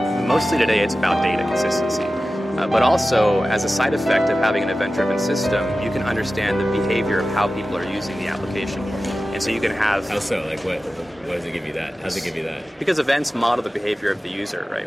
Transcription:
0.00 0.26 E2 soft
0.00 0.12 B2 soft
0.00 0.33 G3 soft
0.00 0.33 B3 soft
0.00 0.33 D4 soft
0.00 0.33 F#4 soft
0.00 0.33 G4 soft
0.00 0.28 D5 medium
0.00 0.32 E5 medium
0.00 0.33 F#5 medium
0.00 0.33 G5 medium
0.00 0.30 A5 medium
0.12 0.31 B2 soft
0.30 2.69 E2 soft
0.30 1.07 F5 medium
0.30 1.11 A5 medium
0.51 0.83 D#3 soft
0.70 1.03 G3 soft
0.89 1.23 C4 soft
1.10 1.44 D#4 soft
1.10 1.49 D#5 medium
1.10 1.51 G5 medium
1.32 1.64 F4 soft
1.51 1.84 G4 soft
1.51 1.89 C5 medium
1.51 1.91 D#5 medium
1.73 2.04 F4 soft
1.92 2.24 D#4 soft
2.13 2.44 C4 soft
2.33 2.65 G3 soft
2.53 2.73 D#3 soft
2.72 5.40 E2 medium
2.72 3.12 E5 medium
2.72 3.15 G5 medium
2.94 3.29 B2 soft
3.14 3.51 G3 soft
3.14 4.02 D5 medium
3.14 4.06 F#5 medium
3.39 3.75 B3 soft
3.62 3.98 D4 soft
3.86 4.21 E4 soft
4.06 4.43 G4 soft
4.06 4.93 B4 medium
4.06 4.97 E5 medium
4.29 4.65 E4 soft
4.52 4.88 D4 soft
4.75 5.11 B3 soft
4.98 5.36 G3 soft
4.98 5.42 B4 medium
4.98 5.45 D5 medium
5.21 5.45 B2 soft
5.44 9.05 C2 soft
5.44 6.45 C5 medium
5.44 6.48 D#5 medium
5.69 6.10 G2 soft
5.95 6.37 G3 soft
6.21 6.65 C4 soft
6.48 6.94 G3 soft
6.48 7.02 G4 medium
6.48 7.06 B4 medium
6.77 7.05 D#4 soft
7.06 7.56 C4 soft
7.06 7.35 D#4 soft
7.06 9.09 A4 medium
7.37 7.89 D#4 soft
7.68 8.25 C4 soft
8.04 8.63 G3 soft
8.39 8.96 G2 soft
8.45 12.91 G1 soft
8.61 13.07 D2 soft
8.76 9.09 G3 soft
8.76 13.23 B3 soft
8.93 13.39 D4 soft
9.08 13.54 G4 soft

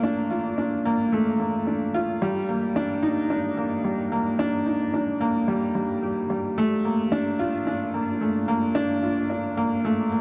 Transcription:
0.00 1.12 A3 medium
0.00 0.85 A#3 loud
0.00 0.03 D4 loud
0.00 0.29 D4 loud
0.00 0.31 F4 loud
0.31 0.57 F4 medium
0.58 0.84 D4 medium
0.85 1.11 A#3 loud
1.12 1.38 A3 medium
1.40 1.55 A#3 medium
1.67 1.83 D4 medium
1.94 2.10 F4 loud
2.22 2.48 G3 loud
2.49 2.75 A#3 medium
2.76 3.02 D4 loud
3.03 3.29 D#4 loud
3.30 3.56 D4 medium
3.57 3.83 A#3 medium
3.84 4.11 G3 medium
4.12 4.28 A#3 loud
4.39 4.65 D4 loud
4.66 4.93 D#4 medium
4.94 5.20 D4 medium
5.21 5.47 A#3 loud
5.48 5.74 G3 medium
5.75 6.01 G3 medium
6.03 6.29 G4 medium
6.30 6.56 G3 medium
6.58 6.84 A3 loud
6.85 7.11 A#3 medium
7.12 7.38 D4 loud
7.39 7.65 F4 loud
7.67 7.93 D4 medium
7.94 8.20 A#3 medium
8.21 8.47 A3 medium
8.48 8.64 A#3 loud
8.75 9.01 D4 loud
9.03 9.29 F4 medium
9.30 9.56 D4 medium
9.57 9.83 A#3 medium
9.85 10.11 A3 medium
10.12 10.21 A#3 medium

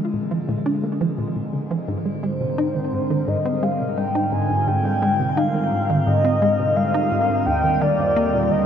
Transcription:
0.00 8.65 D3 medium
0.00 1.88 G#3 medium
0.00 1.88 C4 medium
0.00 1.88 F4 medium
0.00 1.89 A#4 medium
0.14 0.22 A#2 medium
0.31 0.40 F3 loud
0.49 0.57 A#2 loud
0.66 0.75 D4 loud
0.83 0.96 A#3 medium
1.01 1.10 F3 loud
1.18 1.24 A#2 medium
1.36 1.49 A#2 medium
1.53 1.62 D3 medium
1.71 1.79 F3 loud
1.88 7.46 G#2 medium
1.88 1.97 G#2 loud
2.06 2.11 G#3 medium
2.23 2.32 G#3 loud
2.23 3.30 C5 loud
2.31 8.65 C4 medium
2.31 8.65 A#4 medium
2.41 2.49 C3 medium
2.58 2.71 D#4 loud
2.75 2.81 D#3 medium
2.93 3.01 G#2 medium
3.01 8.65 G3 medium
3.10 3.19 D#3 loud
3.28 3.36 G#2 loud
3.28 3.64 D#5 loud
3.45 3.54 C4 loud
3.63 3.71 G#3 loud
3.63 3.99 F5 loud
3.80 3.89 C3 medium
3.97 4.06 G#3 medium
3.97 4.34 G5 loud
4.15 4.28 D#4 loud
4.32 4.41 G#2 medium
4.32 4.69 G#5 loud
4.37 8.65 F4 medium
4.50 4.55 G#2 medium
4.67 4.76 G#2 loud
4.67 5.38 G5 loud
4.85 4.90 G#3 medium
5.02 5.11 G#3 loud
5.20 5.28 C3 medium
5.37 5.50 D#4 loud
5.37 6.06 F5 loud
5.55 5.60 D#3 medium
5.72 5.81 G#2 medium
5.90 5.98 D#3 loud
6.06 6.16 G#2 loud
6.06 6.77 D#5 loud
6.25 6.33 C4 loud
6.42 6.50 G#3 loud
6.59 6.68 C3 medium
6.76 6.85 G#3 medium
6.76 7.47 F5 loud
6.94 7.07 D#4 loud
7.12 7.20 G#2 medium
7.29 7.34 G#2 medium
7.46 7.55 D#2 loud
7.46 8.65 D#2 medium
7.46 7.83 G5 loud
7.64 7.69 D#3 medium
7.81 7.90 D#3 loud
7.81 8.53 D5 loud
7.99 8.07 G2 medium
8.16 8.29 A#3 loud
8.34 8.39 A#2 medium
8.51 8.60 D#2 medium
8.51 8.65 D#5 medium

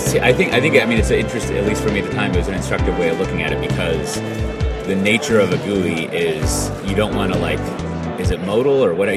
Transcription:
0.00 8.32 D3 medium
0.00 1.60 G3 medium
0.00 8.32 G3 medium
0.00 8.32 A3 medium
0.00 1.60 C4 medium
0.00 6.39 C4 medium
0.00 1.61 D4 medium
0.00 1.61 E4 medium
0.00 6.39 E4 medium
0.00 1.62 A4 loud
0.00 0.52 B4 loud
0.06 0.36 C2 medium
0.06 snare loud
0.06 closed hi-hat medium
0.30 closed hi-hat soft
0.52 0.81 A2 medium
0.52 1.46 C5 loud
0.52 closed hi-hat medium
0.76 closed hi-hat soft
0.97 1.26 C2 medium
0.97 kick loud
0.97 closed hi-hat medium
1.21 closed hi-hat soft
1.43 1.98 C2 medium
1.43 2.30 A4 medium
1.43 closed hi-hat medium
1.65 2.73 G3 medium
1.65 2.74 C4 medium
1.65 2.74 D4 medium
1.65 2.74 E4 medium
1.65 2.75 A4 medium
1.65 closed hi-hat soft
1.88 snare loud
1.88 closed hi-hat medium
2.12 2.40 C3 medium
2.12 closed hi-hat soft
2.33 kick loud
2.33 closed hi-hat medium
2.57 2.71 C2 medium
2.57 closed hi-hat soft
2.78 3.42 G3 medium
2.78 3.42 C4 medium
2.78 3.43 D4 medium
2.78 3.43 E4 medium
2.78 3.25 G4 loud
2.78 3.43 A4 medium
2.78 kick loud
2.78 closed hi-hat medium
3.03 closed hi-hat soft
3.24 3.39 C2 medium
3.24 3.69 A4 loud
3.24 closed hi-hat medium
3.48 3.62 C2 medium
3.48 3.68 G3 medium
3.48 3.68 C4 medium
3.48 3.68 D4 medium
3.48 3.68 E4 medium
3.48 3.68 A4 medium
3.48 closed hi-hat soft
3.70 3.99 C2 medium
3.70 5.48 A4 medium
3.70 snare loud
3.70 closed hi-hat medium
3.94 closed hi-hat soft
4.15 4.45 A2 medium
4.15 closed hi-hat medium
4.39 kick medium
4.39 closed hi-hat soft
4.61 kick loud
4.61 closed hi-hat medium
4.84 closed hi-hat soft
5.06 closed hi-hat loud
5.30 5.44 A2 medium
5.30 closed hi-hat soft
5.52 snare loud
5.52 closed hi-hat medium
5.75 5.89 G2 medium
5.75 closed hi-hat soft
5.97 closed hi-hat medium
6.21 closed hi-hat soft
6.42 6.72 G1 medium
6.42 6.64 G3 medium
6.42 6.64 B3 medium
6.42 8.32 B3 medium
6.42 6.64 D4 medium
6.42 8.32 F#4 medium
6.42 6.64 F#4 medium
6.42 6.64 A4 loud
6.42 kick loud
6.42 closed hi-hat medium
6.66 closed hi-hat soft
6.88 7.03 G1 medium
6.88 closed hi-hat medium
7.10 7.25 G1 medium
7.10 8.32 G3 medium
7.10 8.32 B3 medium
7.10 8.32 D4 medium
7.10 8.32 F#4 medium
7.10 8.32 A4 loud
7.10 closed hi-hat soft
7.33 7.63 G1 medium
7.33 snare loud
7.33 closed hi-hat medium
7.57 closed hi-hat soft
7.79 8.08 E2 medium
7.79 closed hi-hat medium
8.03 closed hi-hat soft
8.24 8.32 G1 loud
8.24 kick loud
8.24 closed hi-hat medium

